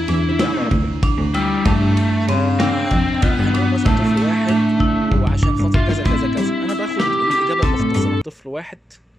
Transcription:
Already playing: lead electric guitar E4
0.08 cello E2, marimba D4, ride
0.39 marimba E4, snare, ride
0.71 cello D2, kick, ride
1.03 marimba D4, kick, ride
1.18 cello D2
1.34 lead electric guitar G3, marimba E4, ride
1.65 cello G2, lead electric guitar A3, marimba D4, kick, ride
1.80 cello G2
1.97 ride
2.28 cello G2, marimba C4, ride
2.59 lead electric guitar C4, marimba D4, snare, ride
2.91 cello F2, kick, snare, ride
3.22 lead electric guitar B3, marimba F4, kick, ride
3.39 cello G2
3.54 marimba D4, ride
3.86 cello A2, lead electric guitar A3, marimba E4, kick, ride
4.02 cello A2
4.17 snare, ride
4.48 cello A2, marimba D4, ride
4.80 marimba E4, kick
5.12 cello G2, kick
5.27 kick
5.43 marimba D4, kick
5.59 cello G2
5.74 lead electric guitar F4, marimba E5, kick
5.89 snare
6.05 cello A2, marimba C4, lead electric guitar E4, kick, closed hi-hat
6.37 cello G3, closed hi-hat
6.69 marimba E4, closed hi-hat
6.99 marimba E4, lead electric guitar G4, snare, closed hi-hat
7.31 lead electric guitar G4, closed hi-hat
7.62 marimba C4, lead electric guitar A4, kick, closed hi-hat
7.79 cello A2
7.94 cello G2, marimba D4, closed hi-hat

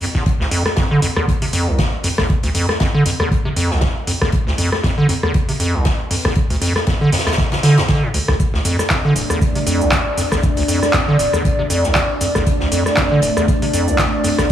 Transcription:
0.01 acid bass F2, closed hi-hat, open hi-hat
0.14 acid bass E2, kick, snare
0.26 kick, closed hi-hat
0.40 acid bass D2, snare
0.51 acid bass F2, closed hi-hat, open hi-hat
0.65 cross-stick, snare
0.76 acid bass F2, kick, snare, closed hi-hat
0.91 acid bass D3
1.02 acid bass F2, closed hi-hat, open hi-hat
1.16 acid bass E2, cross-stick
1.28 kick, closed hi-hat
1.42 acid bass C3, open hi-hat
1.53 acid bass F2, closed hi-hat, open hi-hat
1.67 acid bass C2
1.78 acid bass E2, kick, snare, closed hi-hat
2.03 acid bass F2, open hi-hat
2.18 acid bass E2, kick, cross-stick, snare
2.29 kick, closed hi-hat
2.43 acid bass D2, closed hi-hat, open hi-hat
2.55 acid bass F2, closed hi-hat, open hi-hat
2.69 cross-stick, snare
2.80 acid bass F2, kick, snare, closed hi-hat
2.94 acid bass D3
3.06 acid bass F2, closed hi-hat, open hi-hat
3.20 acid bass E2, cross-stick
3.31 kick, closed hi-hat
3.45 acid bass C3
3.56 acid bass F2, closed hi-hat, open hi-hat
3.71 acid bass C2, snare
3.81 acid bass E2, kick, snare, closed hi-hat
4.07 acid bass F2, closed hi-hat, open hi-hat
4.22 acid bass E2, kick, cross-stick, snare
4.32 kick, closed hi-hat
4.47 acid bass D2, snare
4.58 acid bass F2, closed hi-hat, open hi-hat
4.72 cross-stick, snare
4.83 acid bass F2, kick, snare, closed hi-hat
4.98 acid bass D3
5.09 acid bass F2, closed hi-hat, open hi-hat
5.23 acid bass E2, cross-stick
5.34 kick, closed hi-hat
5.49 acid bass C3, open hi-hat
5.60 acid bass F2, closed hi-hat, open hi-hat
5.74 acid bass C2
5.85 acid bass E2, kick, snare, closed hi-hat
6.11 acid bass F2, open hi-hat
6.25 acid bass E2, kick, cross-stick, snare
6.35 kick, closed hi-hat
6.50 acid bass D2, closed hi-hat, open hi-hat
6.62 acid bass F2, closed hi-hat, open hi-hat
6.76 cross-stick, snare
6.87 acid bass F2, kick, snare, closed hi-hat
7.01 acid bass D3
7.12 acid bass F2, snare, closed hi-hat, open hi-hat
7.19 snare, closed hi-hat
7.27 acid bass E2, cross-stick, snare, closed hi-hat
7.33 snare, closed hi-hat
7.38 kick, snare, closed hi-hat
7.52 acid bass C3, snare, closed hi-hat
7.63 acid bass D3, snare, closed hi-hat, open hi-hat
7.77 acid bass D2, snare, closed hi-hat
7.88 acid bass D3, kick, snare, closed hi-hat
8.03 acid bass A2
8.14 acid bass D2, closed hi-hat, open hi-hat
8.28 acid bass D2, kick, cross-stick, snare
8.40 ambient pad A3 D4 D5, kick, closed hi-hat, cabasa
8.54 acid bass D2, snare
8.65 acid bass F2, closed hi-hat, open hi-hat, cabasa
8.79 cross-stick, snare, cabasa
8.90 acid bass F2, kick, snare, clap, closed hi-hat, cabasa
9.05 acid bass D3
9.15 acid bass D1, closed hi-hat, open hi-hat, cabasa
9.30 acid bass E2, cross-stick, cabasa
9.41 kick, closed hi-hat, cabasa
9.55 acid bass C3, open hi-hat
9.66 acid bass F2, closed hi-hat, open hi-hat, cabasa
9.81 acid bass C2, cabasa
9.92 acid bass E2, kick, snare, clap, closed hi-hat, cabasa
10.17 acid bass F2, open hi-hat, cabasa
10.32 acid bass E2, kick, cross-stick, snare, cabasa
10.43 kick, closed hi-hat, cabasa
10.57 acid bass D2, closed hi-hat, open hi-hat
10.68 acid bass F2, closed hi-hat, open hi-hat, cabasa
10.83 cross-stick, snare, cabasa
10.93 acid bass F2, kick, snare, clap, closed hi-hat, cabasa
11.08 acid bass D3
11.19 acid bass D1, closed hi-hat, open hi-hat, cabasa
11.33 acid bass E2, cross-stick, cabasa
11.45 kick, closed hi-hat, cabasa
11.59 acid bass C3
11.70 acid bass F2, closed hi-hat, open hi-hat, cabasa
11.84 acid bass C2, snare, cabasa
11.95 acid bass E2, kick, snare, clap, closed hi-hat, cabasa
12.21 acid bass F2, closed hi-hat, open hi-hat, cabasa
12.35 acid bass E2, kick, cross-stick, snare, cabasa
12.46 kick, closed hi-hat, cabasa
12.60 acid bass D2, snare
12.72 acid bass F2, closed hi-hat, open hi-hat, cabasa
12.86 cross-stick, snare, cabasa
12.97 acid bass F2, kick, snare, clap, closed hi-hat, cabasa
13.11 acid bass D3
13.22 acid bass D1, closed hi-hat, open hi-hat, cabasa
13.37 acid bass E2, cross-stick, cabasa
13.48 kick, closed hi-hat, cabasa
13.62 acid bass C3, open hi-hat
13.73 acid bass F2, closed hi-hat, open hi-hat, cabasa
13.88 acid bass C2, cabasa
13.98 acid bass E2, kick, snare, clap, closed hi-hat, cabasa
14.24 acid bass F2, open hi-hat, cabasa
14.38 acid bass E2, kick, cross-stick, snare, cabasa

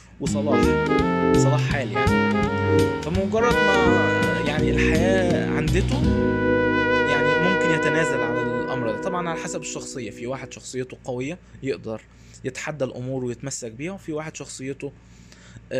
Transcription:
0.26 upright bass G#2, kick, ride
0.48 trombone B2, vibraphone B3 D#4 F#4 A#4, trumpet G#4
0.62 upright bass D#2, trombone D#3, trumpet A#4, kick, hi-hat pedal, ride
0.84 trombone B2, vibraphone C4 D#4 G4 A4, trumpet G#4, ride
0.98 upright bass F2, trombone C3, kick, ride
1.03 trumpet A4
1.21 vibraphone C4 D#4 G4 A4
1.34 upright bass C3, kick, hi-hat pedal, ride
1.58 ride
1.70 upright bass A#2, kick, ride
1.94 trombone C3, trumpet G#4
2.06 upright bass G#2, trombone C#3, trumpet A#4, kick, hi-hat pedal, ride
2.30 trombone C3, trumpet G#4, ride
2.42 upright bass G2, trombone C#3, kick, ride
2.48 trumpet A#4
2.65 vibraphone C#4 D#4 G4 A#4
2.77 upright bass D#2, kick, hi-hat pedal, ride
3.03 ride
3.14 upright bass G#2, kick, ride
3.38 trombone C#3, trumpet A#4, muted upright bass stroke
3.50 upright bass D#2, trombone D#3, trumpet B4, kick, hi-hat pedal, ride
3.72 trombone C#3, vibraphone B3 D#4 F#4 A#4, trumpet A#4, ride
3.86 upright bass G#1, trombone D#3, trumpet B4, kick
4.22 upright bass A#1, kick, hi-hat pedal, ride
4.34 snare
4.46 snare, ride
4.57 upright bass B1, vibraphone B3 D#4 F#4 A#4, kick, ride
4.94 upright bass G#1, kick, hi-hat pedal, ride
5.18 ride
5.30 upright bass A#1, kick, ride
5.67 upright bass B1, kick, hi-hat pedal, ride
5.79 snare
5.90 vibraphone B3, snare, ride
5.98 vibraphone D#4
6.02 upright bass G#1, trombone D#3, trumpet B4, kick, crash
6.06 vibraphone F#4
6.15 vibraphone B4
6.28 cymbal swell

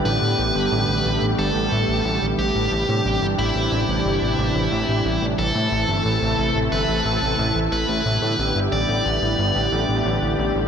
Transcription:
Already playing: analog synth pad D3 G3 B3 G4
0.05 analog synth bass A1, analog synth pad A3, lead electric guitar B4
0.22 analog synth bass A2
0.38 analog synth bass A1
0.55 analog synth bass G1
0.72 analog synth bass A1
0.89 analog synth bass A1
1.05 analog synth bass A1
1.22 analog synth bass A1
1.39 analog synth bass G1, lead electric guitar A4
1.55 analog synth bass A1
1.72 analog synth bass A1
1.88 analog synth bass A1
2.05 analog synth bass A1
2.22 analog synth bass A1
2.38 analog synth bass A1, lead electric guitar G4
2.55 analog synth bass A1
2.72 analog synth bass A1, analog synth pad C3 E3 D4 G4
2.89 analog synth bass A2
3.05 analog synth bass A1
3.22 analog synth bass G1
3.38 analog synth bass A1, lead electric guitar E4
3.55 analog synth bass A1
3.72 analog synth bass A1
3.88 analog synth bass A1
4.05 analog synth bass G1
4.22 analog synth bass A1
4.38 analog synth bass A1
4.55 analog synth bass A1
4.72 analog synth bass A1
4.88 analog synth bass A1
5.05 analog synth bass A1
5.22 analog synth bass A1
5.38 analog synth bass A1, analog synth pad C3 A3 E4 A4, lead electric guitar A4
5.55 analog synth bass A2
5.72 analog synth bass A1
5.88 analog synth bass G1
6.05 analog synth bass A1
6.22 analog synth bass A1
6.39 analog synth bass A1
6.55 analog synth bass A1
6.72 analog synth bass G1, lead electric guitar B4
6.89 analog synth bass A1
7.05 analog synth bass A1
7.22 analog synth bass A1
7.39 analog synth bass A1
7.55 analog synth bass A1
7.72 analog synth bass A1, lead electric guitar B4
7.89 analog synth bass A1
8.05 analog synth bass A1, analog synth pad D3 G3 B3 G4
8.22 analog synth bass A2
8.39 analog synth bass A1
8.55 analog synth bass G1
8.72 analog synth bass A1, lead electric guitar D5
8.89 analog synth bass A1
9.05 analog synth bass A1
9.22 analog synth bass A1
9.39 analog synth bass G1
9.55 analog synth bass A1
9.72 analog synth bass A1
9.89 analog synth bass A1
10.05 analog synth bass A1
10.22 analog synth bass A1
10.39 analog synth bass A1
10.55 analog synth bass A1

